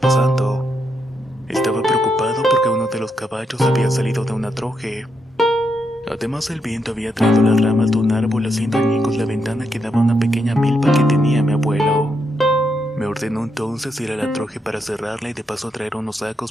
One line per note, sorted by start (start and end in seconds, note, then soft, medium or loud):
0.00 3.57 C3 medium
0.00 1.46 G4 soft
0.00 1.55 C5 medium
1.54 3.64 E4 soft
1.54 5.05 G4 soft
1.54 1.84 C5 soft
1.84 2.44 A4 medium
2.45 3.61 C5 medium
3.60 7.17 C3 medium
3.60 5.38 A#4 medium
5.40 7.21 A#4 loud
7.20 9.93 A2 medium
7.20 10.83 A3 medium
7.20 8.72 C#4 medium
7.20 8.73 G4 medium
7.20 8.74 C#5 medium
8.73 10.82 C#4 soft
8.73 10.83 G4 soft
8.73 10.83 C#5 soft
9.94 10.56 A#2 medium
10.56 10.85 C#3 medium
10.85 14.44 D3 medium
10.85 14.44 A3 soft
10.85 14.21 C4 soft
10.85 14.44 F4 soft
10.85 11.78 C5 soft
11.80 11.96 A4 medium
12.40 14.44 C5 medium
14.22 14.44 C4 soft